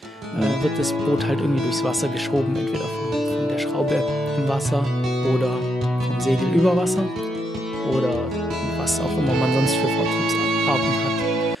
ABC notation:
X:1
M:6/8
L:1/16
Q:3/8=52
K:A
V:1 name="Violin"
z12 | z12 | z12 | z12 |
A4 c6 B2 |]
V:2 name="Steel-string acoustic guitar"
A,, G, E E, C G, A,, G, E E, C G, | A,, A, E D, D A, A,, A, E D, D A, | B,, B, F F, ^D B, B,, B, F F, D B, | E, A, E A, C A, E,, G, E E, B, G, |
A,,2 C2 E2 C2 E2 C2 |]
V:3 name="String section"
z12 | z12 | z12 | z12 |
[A,,A,C]12 |]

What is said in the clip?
äh, mhm. wird das Boot halt irgendwie durchs Wasser geschoben, entweder vom, von der Schraube im Wasser oder vom Segel über Wasser oder was auch immer man sonst für Vortriebsarten hat.